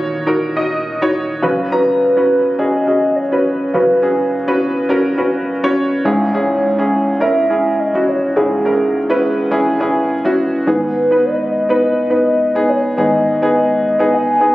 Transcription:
0.00 1.11 D#2 medium
0.00 1.11 A#2 medium
0.00 0.26 D#4 medium
0.00 0.27 F#4 medium
0.00 0.27 A#4 medium
0.00 0.23 C#5 medium
0.00 1.02 C#5 medium
0.26 0.50 D#4 medium
0.26 0.50 F#4 medium
0.26 0.50 A#4 medium
0.56 0.89 D#4 medium
0.56 0.89 F#4 medium
0.56 0.90 D#5 medium
1.02 1.34 D#4 medium
1.02 1.34 F#4 medium
1.02 1.34 C#5 medium
1.43 3.70 F#2 medium
1.43 3.70 C#3 medium
1.43 1.66 C#4 medium
1.43 1.66 F#4 medium
1.43 1.66 B4 medium
1.72 2.05 C#4 medium
1.72 2.05 F#4 medium
1.72 2.61 B4 medium
1.72 2.05 A#5 medium
2.17 2.49 C#4 medium
2.17 2.49 F#4 medium
2.17 2.49 B4 medium
2.59 2.81 C#4 medium
2.59 2.81 F#4 medium
2.59 2.81 G#4 medium
2.59 2.87 D#5 loud
2.87 3.20 C#4 medium
2.87 3.20 F#4 soft
2.87 3.21 G#4 medium
2.87 3.18 D#5 medium
3.16 3.76 C#5 medium
3.32 3.64 C#4 medium
3.32 3.65 F#4 medium
3.32 3.65 B4 medium
3.74 6.01 F#2 soft
3.74 6.01 C#3 medium
3.74 3.97 C#4 medium
3.74 3.97 F#4 medium
3.74 3.97 B4 medium
3.74 4.90 B4 medium
4.02 4.35 C#4 medium
4.02 4.36 F#4 medium
4.02 4.36 G#4 medium
4.48 4.80 C#4 medium
4.48 4.80 F#4 medium
4.48 4.80 B4 medium
4.89 5.12 C#4 medium
4.89 5.12 F#4 medium
4.89 5.12 A#4 medium
5.18 5.51 C#4 medium
5.18 5.51 F#4 medium
5.18 5.51 B4 medium
5.64 5.96 C#4 medium
5.64 5.96 F#4 medium
5.64 5.96 C#5 medium
6.05 8.32 C#2 medium
6.05 8.32 G#2 medium
6.05 6.27 C#4 medium
6.05 6.28 E4 medium
6.05 6.28 G#4 medium
6.33 6.66 C#4 medium
6.33 6.67 E4 medium
6.33 6.67 G#4 medium
6.33 7.23 C#5 medium
6.79 7.11 C#4 medium
6.79 7.11 E4 medium
6.79 7.11 G#4 medium
7.20 7.43 C#4 medium
7.20 7.43 E4 medium
7.20 7.43 A#4 medium
7.20 7.81 E5 loud
7.50 7.82 C#4 medium
7.50 7.82 E4 medium
7.50 7.83 G#4 medium
7.80 8.08 D#5 loud
7.94 8.26 C#4 medium
7.94 8.26 E4 medium
7.94 8.27 F#4 medium
8.09 8.38 C#5 medium
8.36 10.63 C#2 soft
8.36 10.63 G#2 soft
8.36 8.58 C#4 medium
8.36 8.59 E4 medium
8.36 10.09 G#4 medium
8.36 8.59 G#4 medium
8.65 8.98 C#4 medium
8.65 8.98 E4 medium
8.65 8.98 A#4 medium
9.10 9.41 C#4 medium
9.10 9.42 E4 medium
9.10 9.42 B4 medium
9.51 9.73 C#4 medium
9.51 9.74 E4 medium
9.51 9.74 G#4 medium
9.80 10.13 C#4 medium
9.80 10.13 E4 medium
9.80 10.13 G#4 medium
10.25 10.57 C#4 medium
10.25 10.57 E4 medium
10.25 10.57 F#4 medium
10.67 12.93 G#2 medium
10.67 12.94 D#3 medium
10.67 10.99 B3 medium
10.67 11.00 D#4 medium
10.67 11.00 G#4 medium
10.67 11.27 B4 medium
11.11 11.53 B3 medium
11.11 11.53 D#4 medium
11.11 11.53 B4 medium
11.25 11.82 D#5 medium
11.69 12.01 B3 medium
11.69 12.01 D#4 medium
11.69 12.02 B4 medium
11.82 12.71 D#5 medium
12.10 12.43 B3 medium
12.10 12.43 D#4 soft
12.10 12.43 B4 medium
12.55 12.87 B3 medium
12.55 12.88 D#4 medium
12.55 12.88 G#4 medium
12.69 13.00 C#5 medium
12.97 14.54 G#2 medium
12.97 14.54 D#3 medium
12.97 13.30 B3 medium
12.97 13.30 D#4 medium
12.97 13.30 G#4 medium
12.97 13.56 D#5 loud
13.42 13.84 B3 medium
13.42 13.84 D#4 medium
13.42 13.84 G#4 medium
13.56 14.16 D#5 medium
13.99 14.31 B3 medium
13.99 14.31 D#4 medium
13.99 14.32 G#4 medium
14.14 14.54 G#5 medium
14.40 14.54 B3 medium
14.40 14.54 D#4 medium
14.40 14.54 G#4 medium

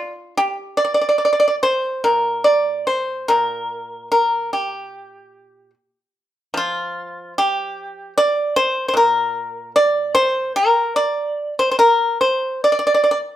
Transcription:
0.00 0.34 F4 medium
0.00 0.12 D5 medium
0.37 0.76 G4 medium
0.77 0.83 D5 medium
0.85 0.93 D5 medium
0.94 1.00 D5 medium
1.01 1.07 D5 medium
1.09 1.16 D5 medium
1.18 1.24 D5 soft
1.25 1.31 D5 medium
1.33 1.38 D5 medium
1.40 1.46 D5 medium
1.48 1.55 D5 medium
1.63 2.02 C5 medium
2.04 3.28 A#2 medium
2.04 2.43 A#4 medium
2.44 2.84 D5 medium
2.87 3.26 C5 medium
3.28 5.74 A#2 medium
3.28 4.07 A#4 medium
4.12 4.50 A#4 medium
4.53 5.70 G4 medium
6.54 8.93 F3 medium
6.54 7.33 F4 medium
7.38 8.13 G4 loud
8.18 8.54 D5 loud
8.56 8.87 C5 loud
8.88 8.95 C5 medium
8.94 11.35 A#2 medium
8.94 9.71 A#4 medium
9.76 10.12 D5 loud
10.15 10.52 C5 loud
10.56 10.93 A#4 loud
10.96 11.53 D5 medium
11.59 11.70 C5 medium
11.71 11.78 C5 medium
11.79 12.17 A#4 medium
12.21 12.60 C5 medium
12.64 12.71 D5 medium
12.72 12.78 D5 medium
12.79 12.86 D5 medium
12.87 12.93 D5 medium
12.94 13.02 D5 medium
13.04 13.10 D5 medium
13.11 13.18 D5 medium

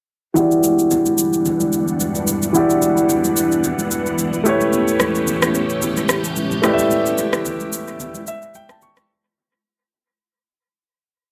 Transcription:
0.34 2.49 E3 medium
0.34 9.05 E3 medium
0.34 4.41 G3 medium
0.34 9.05 B3 medium
0.34 4.41 D4 medium
0.34 2.50 E4 medium
0.34 2.51 F#4 medium
0.34 2.51 G4 medium
0.34 4.41 F#5 medium
0.34 low conga medium
0.34 shaker medium
0.39 2.52 D5 medium
0.51 shaker medium
0.63 high conga medium
0.63 shaker medium
0.79 shaker soft
0.91 low conga medium
0.91 shaker medium
1.06 high conga medium
1.06 shaker medium
1.18 shaker loud
1.33 shaker soft
1.45 low conga medium
1.45 shaker medium
1.60 high conga medium
1.60 shaker soft
1.73 high conga soft
1.73 shaker medium
1.88 shaker medium
2.00 high conga medium
2.00 shaker medium
2.15 high conga medium
2.15 shaker soft
2.27 low conga medium
2.27 shaker medium
2.42 high conga medium
2.42 shaker medium
2.53 4.41 E3 medium
2.53 4.41 E4 medium
2.53 4.42 F#4 medium
2.53 4.43 G4 medium
2.53 low conga medium
2.53 shaker medium
2.58 4.43 D5 medium
2.70 shaker soft
2.82 high conga medium
2.82 shaker medium
2.97 shaker soft
3.09 low conga medium
3.09 shaker medium
3.24 high conga medium
3.24 shaker medium
3.36 shaker medium
3.52 shaker soft
3.64 low conga medium
3.64 shaker medium
3.79 high conga medium
3.79 shaker soft
3.91 high conga medium
3.91 shaker medium
4.06 shaker medium
4.18 high conga medium
4.18 shaker medium
4.33 high conga medium
4.33 shaker soft
4.44 6.59 A3 medium
4.44 9.05 A3 medium
4.44 9.05 C#4 medium
4.44 6.59 E4 medium
4.44 9.05 G4 medium
4.44 6.60 G4 medium
4.44 6.61 B4 medium
4.44 low conga medium
4.44 shaker medium
4.49 6.61 C#5 medium
4.61 high conga medium
4.61 shaker medium
4.72 low conga medium
4.72 shaker medium
4.88 shaker medium
5.00 cross-stick medium
5.00 high conga medium
5.00 shaker medium
5.15 shaker soft
5.27 low conga medium
5.27 shaker medium
5.42 cross-stick loud
5.42 high conga medium
5.42 shaker medium
5.55 shaker medium
5.70 shaker soft
5.82 low conga medium
5.82 shaker medium
5.97 high conga medium
5.97 shaker soft
6.09 cross-stick medium
6.09 high conga soft
6.09 shaker medium
6.24 shaker medium
6.36 high conga medium
6.36 shaker medium
6.51 high conga medium
6.51 shaker soft
6.62 8.77 A3 medium
6.62 8.77 E4 medium
6.62 8.78 G4 medium
6.62 8.79 B4 medium
6.62 cross-stick medium
6.62 low conga medium
6.62 shaker medium
6.67 6.72 D5 medium
6.73 8.26 E5 medium
6.79 high conga medium
6.79 shaker medium
6.90 low conga medium
6.90 shaker medium
7.06 shaker medium
7.18 high conga medium
7.18 shaker medium
7.33 cross-stick medium
7.33 shaker soft
7.45 low conga medium
7.45 shaker medium
7.60 high conga medium
7.60 shaker medium
7.73 shaker loud
7.87 shaker soft
8.00 low conga medium
8.00 shaker medium
8.15 high conga medium
8.15 shaker soft
8.27 8.53 E5 medium
8.27 high conga medium
8.27 shaker medium
8.42 shaker medium
8.54 8.69 G5 medium
8.54 high conga medium
8.54 shaker medium
8.69 8.81 A5 medium
8.69 cross-stick medium
8.69 high conga medium
8.69 shaker soft
8.82 9.08 C#6 medium
8.82 low conga medium
8.82 shaker medium
8.97 cross-stick loud
8.97 high conga medium
8.97 shaker medium

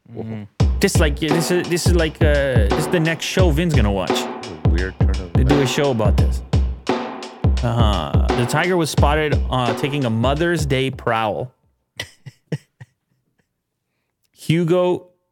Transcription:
0.60 kick loud
0.60 closed hi-hat medium
0.95 kick loud
0.95 closed hi-hat medium
1.28 snare loud
1.28 snare medium
1.28 closed hi-hat medium
1.64 closed hi-hat medium
1.86 kick loud
1.99 closed hi-hat medium
2.21 kick medium
2.35 closed hi-hat medium
2.56 kick loud
2.70 snare loud
2.70 snare medium
2.70 closed hi-hat medium
3.05 closed hi-hat medium
3.39 kick loud
3.39 closed hi-hat medium
3.74 kick loud
3.74 closed hi-hat medium
4.07 snare loud
4.07 snare medium
4.07 closed hi-hat medium
4.43 closed hi-hat medium
4.65 kick loud
4.78 closed hi-hat medium
5.00 kick loud
5.14 closed hi-hat medium
5.35 kick loud
5.49 snare loud
5.49 snare medium
5.49 closed hi-hat medium
5.84 closed hi-hat medium
6.05 kick loud
6.18 kick loud
6.18 closed hi-hat medium
6.53 kick loud
6.53 closed hi-hat medium
6.87 snare loud
6.87 snare medium
6.87 closed hi-hat medium
7.22 closed hi-hat medium
7.44 kick loud
7.57 closed hi-hat medium
7.80 kick medium
7.93 closed hi-hat medium
8.14 kick loud
8.29 snare loud
8.29 snare medium
8.29 closed hi-hat medium
8.63 closed hi-hat medium
8.97 kick loud
8.97 closed hi-hat medium
9.32 kick loud
9.32 closed hi-hat medium
9.66 snare loud
9.66 snare medium
9.66 closed hi-hat medium
10.02 closed hi-hat medium
10.23 kick medium
10.36 closed hi-hat medium
10.59 kick loud
10.72 closed hi-hat medium
10.93 kick loud
11.08 snare loud
11.08 snare medium
11.08 closed hi-hat medium
11.43 closed hi-hat medium
11.64 kick loud

